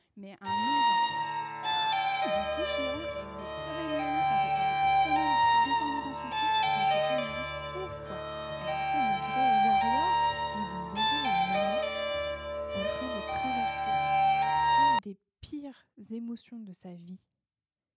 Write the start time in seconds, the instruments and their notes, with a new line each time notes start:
0.46 tanpura A2, violin A#5
1.09 tanpura D3
1.65 violin A5
1.73 tanpura D3
1.92 violin G5
2.22 violin D#5
2.34 tanpura D2
2.52 violin D#5
2.64 violin D5
2.94 tanpura A2
3.41 violin D#5
3.57 tanpura D3
3.99 violin G5
4.20 tanpura D3
4.58 violin G5
4.81 tanpura D2
5.16 violin A#5
5.42 tanpura A2
6.02 tanpura D3
6.33 violin A5
6.62 tanpura D3, violin G5
6.90 violin D#5
7.18 violin D5
7.28 tanpura D2
7.88 tanpura A2
8.08 violin D#5
8.50 tanpura D3
8.68 violin G5
9.09 tanpura D3
9.24 violin G5
9.71 tanpura D2
9.81 violin A#5
10.30 tanpura A2
10.92 tanpura D3
10.97 violin A5
11.25 violin G5
11.54 tanpura D3, violin D#5
11.83 violin D5
12.14 tanpura D2
12.71 tanpura A2, violin D5
12.84 violin D#5
13.28 violin G5
13.34 tanpura D3
13.86 violin G5
13.93 tanpura D3
14.43 violin A#5
14.54 tanpura D2